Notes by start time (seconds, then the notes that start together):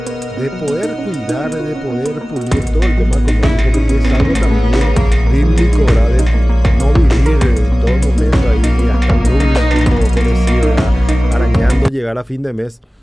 Already playing: B2 B3 A#4 D#5
0.07 B3, closed hi-hat
0.22 closed hi-hat
0.37 B3
0.52 F#3
0.68 B3, closed hi-hat
0.83 D#4, closed hi-hat
0.98 C#4
1.14 closed hi-hat
1.29 D#4, closed hi-hat
1.44 B3
1.52 closed hi-hat
1.60 F4
1.75 C#4
1.90 B3
2.06 B3, closed hi-hat
2.21 A#3
2.36 F#4, closed hi-hat
2.41 closed hi-hat
2.46 closed hi-hat
2.51 A1 A2 B3, kick, closed hi-hat, struck metal
2.57 closed hi-hat
2.62 closed hi-hat
2.67 closed hi-hat
2.80 B3 G#4, struck metal
2.98 F#3
3.04 C#5
3.09 A3
3.13 B3, closed hi-hat
3.28 D#4, closed hi-hat, struck metal
3.43 C#4 E4, kick, snare
3.59 struck metal
3.74 C#4 D#4, closed hi-hat
3.89 B3, closed hi-hat
4.05 B3, struck metal
4.10 struck metal
4.15 struck metal
4.20 B3, kick, struck metal
4.25 struck metal
4.30 struck metal
4.35 A3 B3, closed hi-hat, struck metal
4.43 closed hi-hat
4.50 A3
4.73 snare
4.81 B4, closed hi-hat, struck metal
4.96 A#1 A#2 A#3, kick, closed hi-hat
5.12 closed hi-hat, struck metal
5.22 A#3
5.27 G#3 A#3
5.42 F3
5.58 A#3, closed hi-hat, struck metal
5.73 D#4, closed hi-hat
5.88 C#4, kick, snare, struck metal
6.19 D#4, closed hi-hat
6.26 struck metal
6.34 A#3
6.49 A#3
6.65 A#3, kick, struck metal
6.80 A#3, closed hi-hat
6.95 A#3, kick
7.11 snare, struck metal
7.26 A#4, closed hi-hat
7.41 B1 B2 B3, kick, closed hi-hat, struck metal
7.56 F#3, closed hi-hat
7.72 B3 A#4
7.87 F#3, struck metal
8.02 B3, closed hi-hat
8.18 D#4, closed hi-hat
8.33 B3 C#4, kick, snare
8.64 A#3 D#4, closed hi-hat, struck metal
8.79 B3, closed hi-hat
8.85 D#5
8.94 B3
9.02 struck metal
9.10 B3, kick
9.25 A#3 D#4, closed hi-hat
9.40 A#3, closed hi-hat, struck metal
9.56 snare
9.71 B4, struck metal
9.76 closed hi-hat, struck metal
9.81 struck metal
9.86 B3, kick, closed hi-hat, struck metal
9.91 struck metal
9.96 struck metal
10.01 closed hi-hat
10.05 closed hi-hat
10.09 closed hi-hat
10.13 B3, closed hi-hat
10.17 A#3, closed hi-hat, struck metal
10.21 closed hi-hat
10.24 closed hi-hat
10.28 F#3, closed hi-hat
10.47 B3, closed hi-hat, struck metal
10.63 D#4, closed hi-hat
10.78 B3 C#4, kick, snare
11.09 A#3 D#4, closed hi-hat, struck metal
11.24 B3
11.32 closed hi-hat
11.39 F4
11.54 C#4, kick, closed hi-hat
11.70 B3, closed hi-hat, struck metal